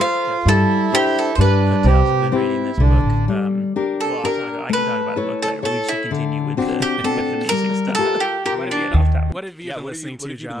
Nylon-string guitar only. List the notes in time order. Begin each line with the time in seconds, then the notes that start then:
0.00 F4 A4 C5
0.46 G3
0.93 D4 G4 C5
1.39 G3
1.85 C3
2.32 C4 E4 G4
2.80 D3
3.28 G3
3.76 D4 G4 A#4
4.23 D4 G4 A#4
4.69 A3
5.16 E4 A4 C#5
5.62 E4 A4 C#5
6.11 D3
6.57 C4 D4 F#4
7.04 C4 D4 F#4
7.51 G3
7.98 F4 G4 A#4
8.45 F4 G4 A#4
8.94 D#3